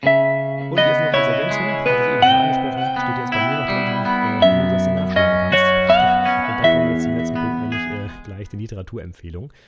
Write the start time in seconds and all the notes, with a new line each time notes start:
0.03 C#3 E5
0.77 B3 D#5
1.14 E4 C#5
1.51 G#3
1.86 B3 B4
2.22 C3 G5
2.76 F#5
2.96 B3
3.32 E4
3.68 G3
4.05 B3
4.42 F#2 E5
5.16 C#4 D#5
5.52 F#4 C#5
5.89 B3 F#5
6.25 C#4
6.63 E2 E5
7.36 B3
7.72 G#4
8.09 G#3
8.45 B3